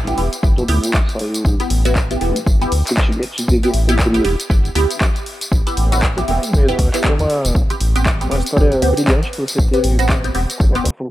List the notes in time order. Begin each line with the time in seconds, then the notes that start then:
Already playing: A1
0.07 B3 E4 G4, closed hi-hat, tambourine
0.18 E1 B3 E4 G4, open hi-hat
0.33 closed hi-hat, tambourine
0.43 G1 B3 E4 G4, kick, tambourine
0.58 closed hi-hat, tambourine
0.68 D2 B3 E4 G4, open hi-hat
0.84 closed hi-hat, tambourine
0.94 kick, clap, tambourine
1.09 closed hi-hat, tambourine
1.19 open hi-hat
1.34 closed hi-hat, tambourine
1.45 A1, kick, tambourine
1.60 B3 E4 G4, closed hi-hat, tambourine
1.70 A1, open hi-hat
1.85 B3 E4 F#4, closed hi-hat, tambourine
1.96 kick, clap, tambourine
2.11 B3 E4 G4, closed hi-hat, tambourine
2.21 E1 B3 E4 G4, open hi-hat
2.36 closed hi-hat, tambourine
2.47 G1, kick, tambourine
2.62 B3 E4 G4, closed hi-hat, tambourine
2.72 D2, open hi-hat
2.87 clap, closed hi-hat, tambourine
2.97 kick, clap, tambourine
3.12 closed hi-hat, tambourine
3.23 open hi-hat
3.38 closed hi-hat, tambourine
3.48 A1, kick, tambourine
3.63 B3 E4 G4, closed hi-hat, tambourine
3.74 A1, open hi-hat
3.89 B3 E4 G4, closed hi-hat, tambourine
3.99 kick, clap, tambourine
4.14 B3 E4 G4, closed hi-hat, tambourine
4.25 E1 B3 E4 G4, open hi-hat
4.40 closed hi-hat, tambourine
4.50 G1 B3 E4 G4, kick, tambourine
4.65 closed hi-hat, tambourine
4.75 D2 B3 E4 G4, open hi-hat
4.91 closed hi-hat, tambourine
5.01 kick, clap, tambourine
5.16 closed hi-hat, tambourine
5.26 open hi-hat
5.41 closed hi-hat, tambourine
5.52 A1, kick, tambourine
5.67 B3 E4 G4, closed hi-hat, tambourine
5.77 A1, open hi-hat
5.92 B3 E4 F#4, closed hi-hat, tambourine
6.03 kick, clap, tambourine
6.18 B3 E4 G4, closed hi-hat, tambourine
6.28 E1 B3 E4 G4, open hi-hat
6.43 closed hi-hat, tambourine
6.53 G1, kick, tambourine
6.68 B3 E4 G4, closed hi-hat, tambourine
6.79 D2, kick, open hi-hat
6.94 B3 E4 G4, clap, closed hi-hat, tambourine
7.04 B3 E4 G4, kick, clap, tambourine
7.19 E2, closed hi-hat, tambourine
7.30 open hi-hat
7.45 E1, closed hi-hat, tambourine
7.55 A1, kick, tambourine
7.70 B3 C4 G4, closed hi-hat, tambourine
7.80 A1, open hi-hat
7.96 B3 C4 G4, closed hi-hat, tambourine
8.06 kick, clap, tambourine
8.21 B3 C4 G4, closed hi-hat, tambourine
8.31 E1 B3 C4 G4, open hi-hat
8.46 closed hi-hat, tambourine
8.57 G1 B3 C4 G4, kick, tambourine
8.72 closed hi-hat, tambourine
8.82 D2 B3 C4 G4, open hi-hat
8.97 closed hi-hat, tambourine
9.08 kick, clap, tambourine
9.23 closed hi-hat, tambourine
9.33 open hi-hat
9.48 closed hi-hat, tambourine
9.58 A1, kick, tambourine
9.73 B3 C4 G4, closed hi-hat, tambourine
9.84 A1, open hi-hat
9.99 B3 C4 F#4, closed hi-hat, tambourine
10.09 kick, clap, tambourine
10.24 B3 C4 G4, closed hi-hat, tambourine
10.35 E1 B3 C4 G4, open hi-hat
10.50 closed hi-hat, tambourine
10.60 G1, kick, tambourine
10.75 B3 C4 G4, closed hi-hat, tambourine
10.85 D2, open hi-hat